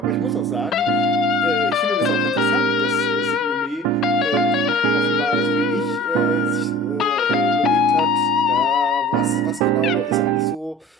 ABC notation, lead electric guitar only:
X:1
M:4/4
L:1/16
Q:"Swing 16ths" 1/4=91
K:Bbmix
V:1 name="Lead electric guitar"
z4 f6 d2 c2 B2- | B6 z2 f _d f d B4- | B8 z2 A B f2 a2 | b12 z4 |]